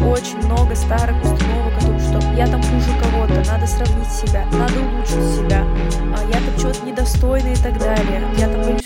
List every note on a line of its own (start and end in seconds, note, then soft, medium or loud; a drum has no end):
0.00 0.13 C#2 loud
0.00 0.09 C#3 medium
0.00 3.82 F#3 medium
0.00 3.82 B3 medium
0.00 0.09 B3 medium
0.00 0.09 E4 medium
0.00 0.10 F#4 medium
0.00 7.11 G#4 medium
0.00 0.10 C#5 medium
0.00 impact medium
0.16 closed hi-hat medium
0.16 shaker medium
0.41 1.19 C#2 loud
0.41 shaker medium
0.57 kick loud
0.57 closed hi-hat medium
0.57 shaker soft
0.82 closed hi-hat soft
0.98 kick medium
0.98 closed hi-hat medium
0.98 shaker loud
1.24 3.48 B1 loud
1.24 1.32 C#3 medium
1.24 1.33 B3 medium
1.24 1.33 E4 medium
1.24 1.33 F#4 medium
1.24 1.33 D#5 medium
1.24 shaker medium
1.40 snare loud
1.40 closed hi-hat medium
1.40 shaker soft
1.80 2.81 C#3 medium
1.80 2.82 B3 medium
1.80 2.82 E4 medium
1.80 2.83 F#4 medium
1.80 2.83 E5 medium
1.80 kick medium
1.80 closed hi-hat medium
1.80 shaker medium
2.06 shaker medium
2.21 closed hi-hat medium
2.21 shaker soft
2.46 closed hi-hat soft
2.62 snare medium
2.62 closed hi-hat medium
2.62 shaker loud
2.88 snare soft
2.88 shaker soft
3.03 snare loud
3.03 closed hi-hat medium
3.03 shaker soft
3.29 3.38 C#3 medium
3.29 3.38 B3 medium
3.29 3.38 E4 medium
3.29 3.38 F#4 medium
3.29 3.39 C#5 loud
3.29 snare medium
3.44 3.67 E2 loud
3.44 closed hi-hat medium
3.44 shaker loud
3.69 3.84 G#1 loud
3.69 shaker medium
3.85 6.71 E1 loud
3.85 7.12 D3 medium
3.85 7.12 G#3 medium
3.85 kick loud
3.85 closed hi-hat medium
3.85 shaker soft
4.27 kick medium
4.27 closed hi-hat medium
4.27 shaker medium
4.52 4.61 E3 medium
4.52 4.61 D4 medium
4.52 4.61 F4 medium
4.52 4.62 G#4 loud
4.52 snare medium
4.52 shaker medium
4.68 snare loud
4.68 closed hi-hat medium
4.68 shaker soft
5.09 6.10 E3 medium
5.09 6.10 D4 medium
5.09 6.11 F4 medium
5.09 6.12 B4 medium
5.09 closed hi-hat medium
5.09 shaker medium
5.34 shaker medium
5.50 kick loud
5.50 closed hi-hat medium
5.50 shaker soft
5.76 snare soft
5.91 closed hi-hat medium
5.91 shaker loud
6.17 closed hi-hat soft
6.17 shaker medium
6.32 snare loud
6.32 open hi-hat medium
6.32 shaker soft
6.57 6.66 E3 medium
6.57 6.66 D4 medium
6.57 6.67 F4 medium
6.57 6.67 G#4 loud
6.74 closed hi-hat medium
6.74 shaker medium
6.98 7.76 A1 loud
6.98 shaker medium
7.14 8.80 C#3 medium
7.14 8.80 A3 medium
7.14 8.80 B3 medium
7.14 8.80 G#4 medium
7.14 kick loud
7.14 closed hi-hat medium
7.14 shaker soft
7.40 closed hi-hat soft
7.55 kick medium
7.55 closed hi-hat medium
7.55 shaker loud
7.80 8.80 E1 medium
7.80 7.89 A3 medium
7.80 7.90 G#4 medium
7.80 7.90 B4 medium
7.80 7.90 C#5 loud
7.80 shaker medium
7.96 snare loud
7.96 closed hi-hat medium
7.96 shaker soft
8.37 8.80 A3 medium
8.37 8.80 G#4 medium
8.37 8.80 B4 medium
8.37 8.80 E5 medium
8.37 kick medium
8.37 closed hi-hat medium
8.37 shaker medium
8.63 shaker medium